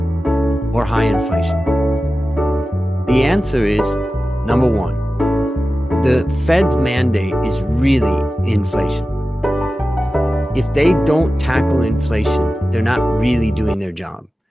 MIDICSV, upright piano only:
0, 0, Header, 1, 2, 480
1, 0, Start_track
1, 0, Key_signature, 2, "major"
1, 0, Tempo, 352941
1, 834, Time_signature, 4, 2, 24, 8
1, 18685, End_track
2, 0, Start_track
2, 0, Title_t, "Upright piano"
2, 0, Program_c, 0, 0
2, 337, Note_on_c, 0, 61, 79
2, 341, Note_on_c, 0, 64, 70
2, 353, Note_on_c, 0, 69, 84
2, 681, Note_off_c, 0, 61, 0
2, 683, Note_off_c, 0, 64, 0
2, 689, Note_off_c, 0, 69, 0
2, 1302, Note_on_c, 0, 61, 84
2, 1310, Note_on_c, 0, 64, 73
2, 1315, Note_on_c, 0, 69, 90
2, 1549, Note_on_c, 0, 78, 71
2, 1643, Note_off_c, 0, 61, 0
2, 1647, Note_off_c, 0, 64, 0
2, 1649, Note_off_c, 0, 69, 0
2, 1774, Note_off_c, 0, 78, 0
2, 1794, Note_on_c, 0, 76, 78
2, 2011, Note_off_c, 0, 76, 0
2, 2031, Note_on_c, 0, 76, 64
2, 2255, Note_off_c, 0, 76, 0
2, 2260, Note_on_c, 0, 61, 74
2, 2265, Note_on_c, 0, 73, 66
2, 2266, Note_on_c, 0, 64, 73
2, 2272, Note_on_c, 0, 69, 90
2, 2602, Note_off_c, 0, 61, 0
2, 2605, Note_off_c, 0, 64, 0
2, 2608, Note_off_c, 0, 69, 0
2, 2714, Note_off_c, 0, 73, 0
2, 3217, Note_on_c, 0, 62, 83
2, 3223, Note_on_c, 0, 66, 73
2, 3227, Note_on_c, 0, 69, 84
2, 3560, Note_off_c, 0, 62, 0
2, 3563, Note_off_c, 0, 66, 0
2, 3565, Note_off_c, 0, 69, 0
2, 4179, Note_on_c, 0, 62, 75
2, 4181, Note_on_c, 0, 66, 73
2, 4188, Note_on_c, 0, 69, 81
2, 4521, Note_off_c, 0, 62, 0
2, 4522, Note_off_c, 0, 66, 0
2, 4526, Note_off_c, 0, 69, 0
2, 5142, Note_on_c, 0, 62, 82
2, 5150, Note_on_c, 0, 67, 78
2, 5151, Note_on_c, 0, 71, 90
2, 5483, Note_off_c, 0, 62, 0
2, 5487, Note_off_c, 0, 67, 0
2, 5487, Note_off_c, 0, 71, 0
2, 6112, Note_on_c, 0, 62, 75
2, 6116, Note_on_c, 0, 67, 69
2, 6118, Note_on_c, 0, 71, 78
2, 6448, Note_off_c, 0, 62, 0
2, 6450, Note_off_c, 0, 67, 0
2, 6451, Note_off_c, 0, 71, 0
2, 7067, Note_on_c, 0, 61, 85
2, 7072, Note_on_c, 0, 64, 80
2, 7074, Note_on_c, 0, 69, 91
2, 7406, Note_off_c, 0, 61, 0
2, 7408, Note_off_c, 0, 64, 0
2, 7409, Note_off_c, 0, 69, 0
2, 8028, Note_on_c, 0, 61, 76
2, 8035, Note_on_c, 0, 64, 70
2, 8041, Note_on_c, 0, 69, 87
2, 8366, Note_off_c, 0, 61, 0
2, 8370, Note_off_c, 0, 64, 0
2, 8373, Note_off_c, 0, 69, 0
2, 8984, Note_on_c, 0, 62, 84
2, 8987, Note_on_c, 0, 66, 80
2, 8994, Note_on_c, 0, 69, 89
2, 9325, Note_off_c, 0, 62, 0
2, 9326, Note_off_c, 0, 66, 0
2, 9330, Note_off_c, 0, 69, 0
2, 9942, Note_on_c, 0, 62, 75
2, 9952, Note_on_c, 0, 66, 69
2, 9953, Note_on_c, 0, 69, 83
2, 10284, Note_off_c, 0, 62, 0
2, 10289, Note_off_c, 0, 66, 0
2, 10290, Note_off_c, 0, 69, 0
2, 10896, Note_on_c, 0, 62, 83
2, 10901, Note_on_c, 0, 66, 73
2, 10904, Note_on_c, 0, 69, 89
2, 11241, Note_off_c, 0, 62, 0
2, 11244, Note_off_c, 0, 66, 0
2, 11245, Note_off_c, 0, 69, 0
2, 11868, Note_on_c, 0, 62, 77
2, 11872, Note_on_c, 0, 66, 69
2, 11875, Note_on_c, 0, 69, 81
2, 12207, Note_off_c, 0, 62, 0
2, 12209, Note_off_c, 0, 66, 0
2, 12210, Note_off_c, 0, 69, 0
2, 12828, Note_on_c, 0, 62, 87
2, 12834, Note_on_c, 0, 67, 78
2, 12842, Note_on_c, 0, 71, 91
2, 13071, Note_on_c, 0, 81, 71
2, 13167, Note_off_c, 0, 62, 0
2, 13170, Note_off_c, 0, 67, 0
2, 13174, Note_off_c, 0, 71, 0
2, 13295, Note_off_c, 0, 81, 0
2, 13322, Note_on_c, 0, 79, 74
2, 13542, Note_off_c, 0, 79, 0
2, 13561, Note_on_c, 0, 78, 71
2, 13781, Note_off_c, 0, 78, 0
2, 13785, Note_on_c, 0, 62, 77
2, 13794, Note_on_c, 0, 67, 71
2, 13794, Note_on_c, 0, 76, 67
2, 13796, Note_on_c, 0, 71, 83
2, 14017, Note_off_c, 0, 76, 0
2, 14042, Note_on_c, 0, 74, 73
2, 14125, Note_off_c, 0, 62, 0
2, 14130, Note_off_c, 0, 67, 0
2, 14131, Note_off_c, 0, 71, 0
2, 14261, Note_off_c, 0, 74, 0
2, 14751, Note_on_c, 0, 61, 86
2, 14755, Note_on_c, 0, 64, 80
2, 14759, Note_on_c, 0, 69, 91
2, 15088, Note_off_c, 0, 61, 0
2, 15090, Note_off_c, 0, 64, 0
2, 15092, Note_off_c, 0, 69, 0
2, 15705, Note_on_c, 0, 61, 80
2, 15710, Note_on_c, 0, 64, 74
2, 15716, Note_on_c, 0, 69, 83
2, 16045, Note_off_c, 0, 61, 0
2, 16048, Note_off_c, 0, 64, 0
2, 16050, Note_off_c, 0, 69, 0
2, 16657, Note_on_c, 0, 62, 87
2, 16665, Note_on_c, 0, 66, 81
2, 16671, Note_on_c, 0, 69, 94
2, 17001, Note_off_c, 0, 62, 0
2, 17005, Note_off_c, 0, 66, 0
2, 17008, Note_off_c, 0, 69, 0
2, 17627, Note_on_c, 0, 62, 77
2, 17629, Note_on_c, 0, 66, 73
2, 17634, Note_on_c, 0, 69, 94
2, 17967, Note_off_c, 0, 62, 0
2, 17968, Note_off_c, 0, 66, 0
2, 17971, Note_off_c, 0, 69, 0
2, 18594, Note_on_c, 0, 62, 72
2, 18598, Note_on_c, 0, 66, 66
2, 18604, Note_on_c, 0, 69, 78
2, 18685, Note_off_c, 0, 62, 0
2, 18685, Note_off_c, 0, 66, 0
2, 18685, Note_off_c, 0, 69, 0
2, 18685, End_track
0, 0, End_of_file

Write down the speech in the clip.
or high inflation? The answer is number one, the Fed's mandate is really inflation if they don't tackle inflation, they're not really doing their job.